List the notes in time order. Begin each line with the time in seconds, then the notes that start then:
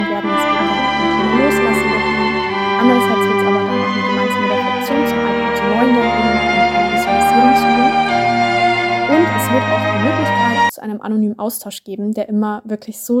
Already playing: E4
0.25 D2 D4 G5 B5
0.59 E4
0.68 D4
0.78 C4
0.88 D4
0.98 E4
1.17 F#4
1.34 G4 A5 C6
1.73 F#4
2.50 G2 G4 G5 B5
3.68 B3 B4 C6
4.09 B5
4.51 G5
4.88 D#2 G3 A#3 A#4
5.06 G3
5.25 G3
5.44 G3
5.62 G3
5.82 G3
6.00 D2 G#3 F4 F5
6.19 A#3
6.36 G#3
6.53 A#3
6.71 G#3
6.88 A#3
7.06 D#2 G3 G4 G5
7.23 A#3
7.40 G3
7.58 A#3
7.75 G3
7.91 A#3
8.08 A#2 G3 F4 F5
8.25 A#3
8.41 G3
8.58 A#3
8.76 G3
8.94 A#3
9.11 G#2 G#3 D#4 D#5
9.29 C4
9.49 G#3
9.67 C4
9.84 G#3
10.03 C4
10.20 G2 G3 A#4 A#5
10.37 A#3
10.55 C#4